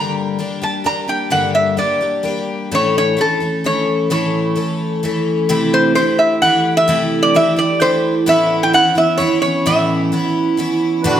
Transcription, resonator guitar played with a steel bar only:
0.00 0.63 A#5 medium
0.63 0.84 A5 medium
0.86 1.09 A#5 medium
1.09 1.31 G5 medium
1.32 1.54 F#5 medium
1.55 1.78 E5 medium
1.79 2.44 D5 medium
2.75 2.97 C#5 medium
2.98 3.20 C#5 loud
3.21 3.67 A4 medium
3.66 4.10 C#5 medium
4.11 5.00 C#5 medium
5.74 5.94 C5 medium
5.95 6.19 C5 medium
6.19 6.43 E5 medium
6.42 6.77 F#5 medium
6.77 7.25 E5 medium
7.23 7.35 D5 medium
7.36 7.59 E5 medium
7.59 7.82 D5 medium
7.82 8.14 C5 loud
8.29 8.64 E5 loud
8.63 8.74 G5 medium
8.74 8.97 F#5 loud
8.98 9.21 E5 medium
9.18 9.41 C#5 medium
9.42 9.66 C#5 medium
9.67 10.78 E5 medium

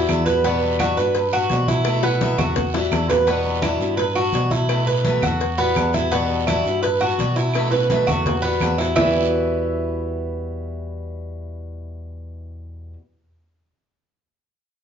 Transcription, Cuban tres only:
0.00 0.25 E4 medium
0.26 0.43 B4 medium
0.44 0.79 B3 medium
0.80 0.97 F#4 medium
0.97 1.32 B4 medium
1.33 1.67 F#4 medium
1.68 2.03 E4 medium
2.03 2.38 B3 medium
2.38 2.73 F#4 medium
2.74 3.09 E4 medium
3.10 3.27 B4 medium
3.27 3.62 B3 medium
3.62 3.97 E4 medium
3.97 4.15 B4 medium
4.15 4.50 F#4 medium
4.51 4.86 E4 medium
4.87 5.22 B4 medium
5.23 5.57 F#4 medium
5.58 5.93 B3 loud
5.94 6.11 E4 medium
6.12 6.46 B3 medium
6.47 6.82 E4 medium
6.83 7.00 B4 medium
7.01 7.35 F#4 medium
7.36 7.71 E4 medium
7.71 8.06 B4 medium
8.07 8.42 F#4 medium
8.42 8.77 B3 loud
8.78 8.95 E4 medium
8.96 12.92 E4 medium
8.96 12.93 B4 medium
8.96 12.93 E5 loud

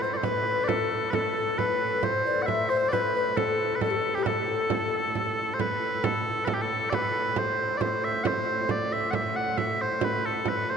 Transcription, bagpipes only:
0.02 0.13 C5 medium
0.13 0.24 C5 medium
0.13 0.17 D5 medium
0.24 0.64 B4 medium
0.64 0.68 D5 medium
0.68 1.10 A4 medium
1.10 1.58 A4 medium
1.10 1.14 B4 medium
1.58 2.04 B4 medium
2.04 2.42 C5 medium
2.42 2.70 E5 medium
2.42 2.46 F#5 medium
2.70 2.89 C5 medium
2.89 2.93 D5 medium
2.93 3.37 B4 medium
3.37 3.75 A4 medium
3.75 3.82 B4 medium
3.82 4.15 A4 medium
4.15 4.23 G4 medium
4.23 5.54 A4 medium
4.23 4.27 B4 medium
5.54 5.60 C5 medium
5.60 6.04 B4 medium
6.04 6.45 A4 medium
6.45 6.54 A4 medium
6.45 6.49 B4 medium
6.54 6.62 G4 medium
6.62 6.90 A4 medium
6.90 6.94 D5 loud
6.94 7.38 B4 loud
7.38 7.77 C5 medium
7.77 8.04 C5 medium
7.77 7.81 D5 medium
8.04 8.24 E5 medium
8.24 8.71 C5 loud
8.24 8.27 F#5 loud
8.71 8.93 D5 loud
8.93 9.11 E5 loud
9.11 9.36 E5 loud
9.11 9.15 F#5 loud
9.36 9.57 F#5 loud
9.57 9.81 E5 loud
9.81 10.04 C5 loud
10.04 10.26 B4 medium
10.26 10.48 A4 medium
10.48 10.70 B4 medium
10.70 10.77 C5 medium

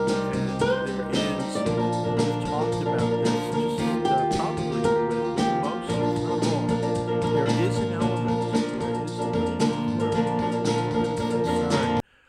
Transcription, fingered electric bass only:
0.00 0.30 C2 loud
0.33 1.35 C2 loud
1.66 2.03 A#1 loud
2.06 2.42 A#1 medium
2.45 2.94 A#1 loud
2.98 3.47 A#1 medium
3.51 3.76 D2 medium
3.78 4.53 D#2 loud
4.58 5.59 D#2 loud
5.89 6.26 A#1 loud
6.30 6.66 A#1 medium
6.69 7.18 A#1 loud
7.22 7.71 A#1 medium
7.75 7.99 G#1 medium
8.02 8.77 A#1 loud
8.80 9.29 A#1 medium
9.33 9.57 F2 medium
9.60 9.84 D2 medium
9.86 10.10 G#1 medium
10.12 10.87 A#1 loud
10.91 11.40 A#1 loud
11.44 11.98 F2 medium
11.96 12.00 G#1 medium

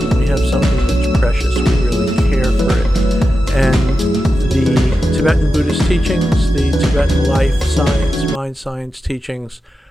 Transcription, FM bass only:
0.37 0.59 B1 medium
0.78 0.87 B1 medium
0.89 1.11 B1 medium
1.41 1.94 B1 medium
1.92 2.14 F#2 medium
2.44 2.66 F#1 loud
2.85 2.94 F#1 medium
2.96 3.18 F#1 medium
3.47 4.01 F#1 medium
3.99 4.21 F#2 medium
4.51 4.73 E2 medium
4.92 5.01 E2 loud
5.03 5.25 E2 medium
5.54 6.07 E2 medium
6.06 6.28 E1 medium
6.58 6.80 D2 medium
6.99 7.08 D2 loud
7.09 7.32 D2 medium
7.61 8.14 D2 loud
8.13 8.35 D1 medium

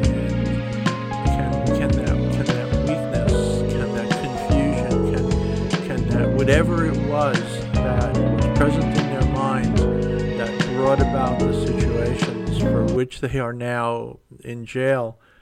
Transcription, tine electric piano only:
0.00 1.61 A#2 medium
0.00 1.62 G#3 medium
0.00 1.67 C#4 medium
0.00 0.86 C5 medium
0.86 1.09 C6 medium
1.11 1.25 G#5 medium
1.27 1.50 F5 medium
1.52 1.69 C#5 medium
1.63 3.23 B2 medium
1.63 3.25 A3 medium
1.68 3.26 D4 medium
1.68 2.48 C#5 medium
2.48 2.72 B4 medium
2.73 2.87 C#5 medium
2.89 3.12 E5 medium
3.14 3.52 D5 medium
3.26 4.86 G#3 medium
3.26 4.87 F#4 medium
3.31 4.09 A#4 medium
3.31 4.10 B4 medium
4.11 4.34 F#5 medium
4.35 4.50 F5 medium
4.51 4.74 D#5 medium
4.76 5.14 B4 medium
4.90 6.12 F#3 medium
4.90 6.12 E4 medium
4.90 6.13 G#4 medium
4.90 6.14 A4 medium
6.10 8.10 A#2 medium
6.10 8.11 G#3 medium
6.15 8.12 C#4 medium
6.15 6.23 A#4 medium
6.24 8.17 C5 medium
8.12 9.72 B2 medium
8.12 9.73 A3 medium
8.17 9.75 D4 medium
8.17 8.25 C5 medium
8.26 9.79 C#5 medium
9.74 11.34 G#3 medium
9.74 11.36 F#4 medium
9.79 11.37 A#4 medium
9.79 11.38 B4 medium
10.85 10.99 G#5 medium
11.00 11.23 F5 medium
11.24 11.62 D#5 medium
11.38 12.60 F#3 medium
11.38 12.61 E4 medium
11.38 12.61 G#4 medium
11.42 12.62 A4 medium
12.58 12.96 A#2 medium
12.58 12.96 G#3 medium
12.63 12.96 C#4 medium
12.63 12.96 C5 medium

